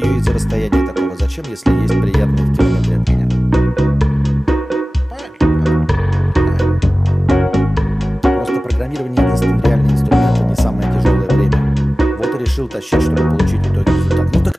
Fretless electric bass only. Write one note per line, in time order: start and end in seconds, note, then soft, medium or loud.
0.03 0.64 G#1 medium
1.67 2.07 A#1 medium
2.14 2.54 C#2 medium
2.61 3.01 A#1 loud
3.08 3.68 B1 loud
3.78 4.39 C#2 medium
5.42 5.83 D#2 medium
5.89 6.30 F#1 medium
6.36 6.77 F1 medium
6.83 7.44 F#1 loud
7.54 8.15 G#1 medium
9.18 9.58 A#1 medium
9.65 10.05 C#2 medium
10.12 10.52 A#1 loud
10.59 11.20 B1 medium
11.31 11.91 C#2 medium
12.93 13.34 D#2 loud
13.40 13.81 F#1 medium
13.87 14.28 F1 medium
14.34 14.52 F#1 loud